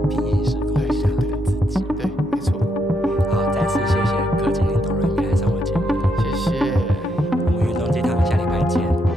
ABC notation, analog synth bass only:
X:1
M:4/4
L:1/16
Q:1/4=105
K:Gphr
V:1 name="Analog synth bass" clef=bass
E, E A,, C, z E, E A,, C, z A,, A,, G, E G, E, | D G,, B,, z F, D G,, B,, z F, D G,, B,, z F, D | G,, B,, z F, D G,, B,, z F, D G,, B,, z F, D G,, | A,, z E, C F,, A,, z E, C F,, A,, z E, C F,, A,, |]